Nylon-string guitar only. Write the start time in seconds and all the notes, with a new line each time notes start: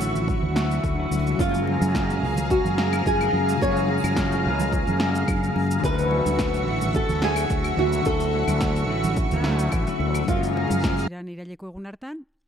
Already playing: F#4
1.40 F4
2.51 F#4
3.07 G#4
3.62 C#5
5.85 B4
6.96 A4
7.24 G#4
7.79 F#4
8.06 A4
10.28 F4